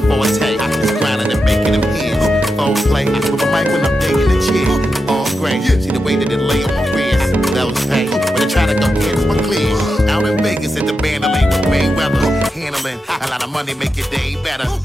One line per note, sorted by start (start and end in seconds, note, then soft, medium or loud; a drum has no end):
0.00 0.37 G#2 medium
0.00 0.21 G#4 medium
0.00 davul low medium
0.14 davul high soft
0.22 0.36 G#3 medium
0.22 0.37 C4 medium
0.22 0.37 D#4 medium
0.22 0.37 G#4 medium
0.22 0.39 A4 medium
0.22 davul high medium
0.39 0.54 G#3 medium
0.39 0.54 C4 medium
0.39 0.55 D#4 medium
0.39 0.55 G#4 medium
0.39 0.57 A4 medium
0.39 davul high medium
0.51 davul high soft
0.58 0.84 D#2 loud
0.58 0.84 C#5 medium
0.58 davul high medium
0.71 davul high soft
0.82 0.97 G#3 medium
0.82 0.97 C4 medium
0.82 0.97 D#4 medium
0.82 0.98 G#4 medium
0.82 0.97 C5 medium
0.82 davul high medium
0.96 1.02 D#5 medium
1.00 1.27 G#2 medium
1.00 1.43 C#5 medium
1.00 davul high medium
1.24 1.39 G#3 medium
1.24 1.39 C4 medium
1.24 1.39 D#4 medium
1.24 1.40 G#4 medium
1.24 davul high medium
1.42 1.78 G#2 loud
1.42 1.64 D#5 medium
1.42 davul low medium
1.55 davul high soft
1.64 1.78 G#3 medium
1.64 1.78 C4 medium
1.64 1.79 D#4 soft
1.64 1.79 G#4 medium
1.64 1.84 D#5 medium
1.64 davul high medium
1.81 1.95 G#3 medium
1.81 1.96 C4 medium
1.81 1.96 D#4 medium
1.81 1.96 G#4 medium
1.81 2.01 C#5 medium
1.81 davul high medium
1.92 davul high soft
1.99 2.25 D#2 medium
1.99 2.09 D#5 medium
1.99 davul high medium
2.08 2.16 C#5 medium
2.13 2.41 D#5 loud
2.13 davul high soft
2.22 2.37 G#3 medium
2.22 2.38 C4 medium
2.22 2.38 D#4 medium
2.22 2.38 G#4 medium
2.22 davul high medium
2.42 2.68 G#2 medium
2.42 davul high medium
2.65 2.80 G#3 medium
2.65 2.80 C4 medium
2.65 2.81 D#4 medium
2.65 2.81 G#4 medium
2.65 davul high medium
2.83 3.19 C#2 medium
2.83 2.93 G#4 medium
2.83 davul low medium
2.97 davul high soft
3.05 3.19 G#3 medium
3.05 3.20 C#4 medium
3.05 3.20 E4 medium
3.05 3.20 G#4 medium
3.05 3.22 A4 medium
3.05 davul high medium
3.22 3.37 G#3 medium
3.22 3.37 C#4 medium
3.22 3.37 E4 medium
3.22 3.38 G#4 medium
3.22 3.31 A4 medium
3.22 davul high medium
3.34 davul high soft
3.40 3.67 G#1 medium
3.40 3.63 C#5 loud
3.40 davul high medium
3.64 3.80 G#3 medium
3.64 3.80 C#4 medium
3.64 3.81 E4 medium
3.64 3.81 G#4 medium
3.64 3.84 C5 loud
3.64 davul high medium
3.82 4.10 C#2 medium
3.82 4.09 C#5 medium
3.82 davul high medium
4.08 4.23 G#3 medium
4.08 4.23 C#4 medium
4.08 4.23 E4 medium
4.08 4.28 G#4 medium
4.08 4.23 G#4 medium
4.08 davul high medium
4.26 4.61 F#2 medium
4.26 5.26 F#4 medium
4.26 davul low medium
4.39 davul high soft
4.47 4.62 A3 medium
4.47 4.62 C#4 medium
4.47 4.62 F#4 medium
4.47 4.63 A4 medium
4.47 davul high medium
4.66 4.80 A3 medium
4.66 4.80 C#4 medium
4.66 4.80 F#4 soft
4.66 4.81 A4 medium
4.66 davul high medium
4.83 5.09 C#2 medium
4.83 davul high medium
4.96 davul high soft
5.07 5.22 A3 medium
5.07 5.22 C#4 medium
5.07 5.23 F#4 medium
5.07 5.23 A4 medium
5.07 davul high medium
5.26 5.53 F#2 medium
5.26 davul high medium
5.39 davul high soft
5.49 5.64 A3 medium
5.49 5.65 C#4 medium
5.49 5.65 F#4 medium
5.49 5.66 A4 medium
5.49 davul high medium
5.60 davul high soft
5.69 6.27 F#2 medium
5.69 davul low medium
5.90 6.05 A3 medium
5.90 6.05 C#4 medium
5.90 6.05 F#4 medium
5.90 6.05 A4 medium
5.90 davul high medium
6.08 6.22 A3 medium
6.08 6.22 C#4 medium
6.08 6.22 F#4 soft
6.08 6.25 G#4 medium
6.08 6.23 A4 medium
6.18 davul high soft
6.26 6.52 C#2 medium
6.26 6.69 A4 medium
6.26 davul high medium
6.49 6.64 A3 medium
6.49 6.65 C#4 medium
6.49 6.65 F#4 medium
6.49 6.65 A4 medium
6.49 davul high medium
6.68 6.95 F#2 medium
6.68 6.79 C#5 medium
6.68 davul high medium
6.78 6.87 D#5 medium
6.86 7.14 C#5 medium
6.92 7.07 A3 medium
6.92 7.07 C#4 soft
6.92 7.08 F#4 soft
6.92 7.08 A4 medium
6.92 davul high medium
7.12 7.71 F#2 medium
7.12 7.35 C5 medium
7.12 davul low medium
7.32 7.47 A3 medium
7.32 7.47 C#4 medium
7.32 7.47 F#4 medium
7.32 7.54 G#4 medium
7.32 7.48 A4 medium
7.32 davul high medium
7.51 7.65 A3 medium
7.51 7.66 C#4 medium
7.51 7.66 F#4 medium
7.51 7.70 F#4 medium
7.51 7.66 A4 medium
7.51 davul high medium
7.61 davul high soft
7.69 7.95 C#2 loud
7.69 davul high medium
7.93 8.08 A3 medium
7.93 8.08 C#4 medium
7.93 8.09 F#4 medium
7.93 8.09 A4 medium
7.93 davul high medium
8.12 8.38 F#2 medium
8.12 8.36 D#5 medium
8.12 davul high medium
8.36 8.51 A3 medium
8.36 8.51 C#4 medium
8.36 8.51 F#4 soft
8.36 8.52 A4 medium
8.36 8.46 C#5 medium
8.36 davul high medium
8.53 9.14 G#2 medium
8.53 8.95 C5 medium
8.53 davul low medium
8.76 8.90 G#3 medium
8.76 8.91 C4 soft
8.76 8.91 D#4 medium
8.76 8.91 G#4 medium
8.76 davul high medium
8.93 9.08 G#3 medium
8.93 9.08 C4 medium
8.93 9.09 D#4 medium
8.93 9.53 G#4 medium
8.93 9.09 G#4 medium
8.93 davul high medium
9.05 davul high soft
9.12 9.38 D#2 loud
9.12 davul high medium
9.36 9.51 G#3 medium
9.36 9.51 C4 medium
9.36 9.52 D#4 medium
9.36 9.52 G#4 medium
9.36 davul high medium
9.54 9.81 G#2 medium
9.54 9.79 A4 medium
9.54 davul high medium
9.78 9.94 G#3 medium
9.78 9.94 C4 medium
9.78 9.94 D#4 medium
9.78 9.98 G#4 medium
9.78 9.95 G#4 medium
9.78 davul high medium
9.97 10.57 G#2 loud
9.97 10.38 C5 medium
9.97 davul low medium
10.10 davul high soft
10.20 10.34 G#3 medium
10.20 10.34 C4 soft
10.20 10.34 D#4 medium
10.20 10.34 G#4 medium
10.20 davul high medium
10.30 davul high soft
10.37 10.51 G#3 medium
10.37 10.52 C4 medium
10.37 10.52 D#4 soft
10.37 10.52 G#4 medium
10.37 10.55 D#5 medium
10.37 davul high medium
10.56 10.81 D#2 medium
10.56 davul high medium
10.68 davul high soft
10.80 10.94 G#3 medium
10.80 10.95 C4 medium
10.80 10.95 D#4 medium
10.80 10.95 G#4 medium
10.80 davul high medium
10.90 davul high soft
10.98 11.24 G#2 medium
10.98 davul high medium
10.98 davul low medium
11.11 davul high soft
11.23 11.37 G#3 medium
11.23 11.37 C4 soft
11.23 11.38 D#4 medium
11.23 11.38 G#4 medium
11.23 11.40 F#5 medium
11.23 davul high medium
11.32 davul high soft
11.41 12.00 F#2 medium
11.41 11.62 E5 medium
11.41 davul low medium
11.63 11.77 A3 medium
11.63 11.77 C#4 medium
11.63 11.77 F#4 medium
11.63 11.78 A4 medium
11.63 11.83 D#5 medium
11.63 davul high medium
11.80 11.94 A3 medium
11.80 11.94 C#4 medium
11.80 11.95 F#4 medium
11.80 11.95 A4 medium
11.80 12.27 C#5 medium
11.80 davul high medium
11.90 davul high soft
11.98 12.25 C#2 medium
11.98 davul high medium
12.22 12.37 A3 medium
12.22 12.37 C#4 soft
12.22 12.37 F#4 medium
12.22 12.38 A4 medium
12.22 12.49 E5 medium
12.22 davul high medium
12.41 12.49 F#2 medium
12.41 davul high medium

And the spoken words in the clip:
Forte is grinding and making them hits. Full play with a mic when I'm dating a chick. All great. See the way that it lay on my wrist. Those pay when they try to go against my clear. Out in Vegas at the Mandalay with Mayweather. Handling a lot of money, make your day better.